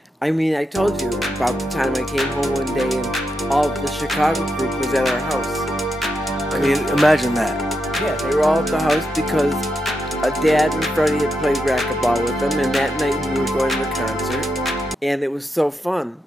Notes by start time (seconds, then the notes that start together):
0.75 G1 G3 D4 F4 A#4 F5 G5 D6, closed hi-hat
0.88 closed hi-hat
0.99 closed hi-hat
1.12 G3 D4 F4 C5, closed hi-hat
1.23 clap, closed hi-hat
1.36 closed hi-hat
1.47 G3 D4 F4 A#4, closed hi-hat
1.60 closed hi-hat
1.71 closed hi-hat
1.84 G3 D4 F4 A#4, cross-stick, closed hi-hat
1.95 closed hi-hat
2.08 closed hi-hat
2.19 G3 D4 F4 A#4, cross-stick, clap, closed hi-hat
2.32 closed hi-hat
2.43 G3 D4 F4 A#4, closed hi-hat
2.56 closed hi-hat
2.67 G3 D4 F4 A#4, closed hi-hat
2.80 clap, closed hi-hat
2.91 closed hi-hat
3.04 G3 D4 F4 C5, closed hi-hat
3.15 clap, closed hi-hat
3.28 closed hi-hat
3.39 G3 D4 F4 A#4, closed hi-hat
3.52 closed hi-hat
3.63 closed hi-hat
3.76 G3 D4 F4 A#4, cross-stick, closed hi-hat
3.87 closed hi-hat
4.00 closed hi-hat
4.11 G3 D4 F4 A#4, cross-stick, clap, closed hi-hat
4.24 closed hi-hat
4.35 G3 D4 F4 A#4, closed hi-hat
4.48 closed hi-hat
4.59 G3 D4 F4 A#4, closed hi-hat
4.72 closed hi-hat
4.83 closed hi-hat
4.96 G3 D4 F4 C5, closed hi-hat
5.07 clap, closed hi-hat
5.20 closed hi-hat
5.31 G3 D4 F4 A#4, closed hi-hat
5.44 closed hi-hat
5.55 closed hi-hat
5.68 G3 D4 F4 A#4, cross-stick, closed hi-hat
5.79 closed hi-hat
5.92 closed hi-hat
6.03 G3 D4 F4 A#4, cross-stick, clap, closed hi-hat
6.16 closed hi-hat
6.27 G3 D4 F4 A#4, closed hi-hat
6.40 closed hi-hat
6.51 G3 D4 F4 A#4, closed hi-hat
6.63 clap, closed hi-hat
6.75 closed hi-hat
6.88 G3 D4 F4 C5, closed hi-hat
6.99 clap, closed hi-hat
7.12 closed hi-hat
7.23 G3 D4 F4 A#4, closed hi-hat
7.36 closed hi-hat
7.47 closed hi-hat
7.60 G3 D4 F4 A#4, cross-stick, closed hi-hat
7.71 cross-stick, closed hi-hat
7.84 G3 D4 F4 D5, closed hi-hat
7.95 G3 D4 F4 A4, cross-stick, clap, closed hi-hat
8.08 closed hi-hat
8.19 G3 D4 F4 D5, closed hi-hat
8.32 closed hi-hat
8.43 G1 G3 C4 F4 A4 C6, closed hi-hat
8.56 closed hi-hat
8.67 closed hi-hat
8.80 G3 C4 F4 C5, closed hi-hat
8.91 clap, closed hi-hat
9.04 closed hi-hat
9.15 G3 C4 F4 A4, closed hi-hat
9.28 closed hi-hat
9.39 closed hi-hat
9.52 G3 C4 F4 A4, cross-stick, closed hi-hat
9.63 closed hi-hat
9.76 closed hi-hat
9.87 G3 C4 F4 A4, cross-stick, clap, closed hi-hat
10.00 closed hi-hat
10.11 G3 C4 F4 A4, closed hi-hat
10.24 closed hi-hat
10.35 G3 C4 F4 A4, closed hi-hat
10.48 clap, closed hi-hat
10.59 closed hi-hat
10.72 G3 C4 F4 C5, closed hi-hat
10.83 clap, closed hi-hat
10.96 closed hi-hat
11.07 G3 C4 F4 A4, closed hi-hat
11.20 closed hi-hat
11.31 closed hi-hat
11.44 G3 C4 F4 A4, cross-stick, closed hi-hat
11.55 closed hi-hat
11.68 closed hi-hat
11.79 G3 C4 F4 A4, cross-stick, clap, closed hi-hat
11.92 closed hi-hat
12.03 G3 C4 F4 A4, closed hi-hat
12.16 closed hi-hat
12.27 G3 C4 F4 A4, closed hi-hat
12.40 closed hi-hat
12.51 closed hi-hat
12.64 G3 C4 F4 C5, closed hi-hat
12.75 clap, closed hi-hat
12.88 closed hi-hat
12.99 G3 C4 F4 A4, closed hi-hat
13.12 closed hi-hat
13.23 closed hi-hat
13.36 G3 C4 F4 A4, cross-stick, closed hi-hat
13.47 closed hi-hat
13.60 closed hi-hat
13.71 G3 C4 F4 A4, cross-stick, clap, closed hi-hat
13.84 closed hi-hat
13.95 G3 C4 F4 A4, closed hi-hat
14.08 closed hi-hat
14.19 G3 C4 F4 A4, closed hi-hat
14.32 clap, closed hi-hat
14.43 closed hi-hat
14.56 G3 C4 F4 C5, closed hi-hat
14.67 clap, closed hi-hat
14.80 closed hi-hat
14.91 G3 C4 F4 A4, closed hi-hat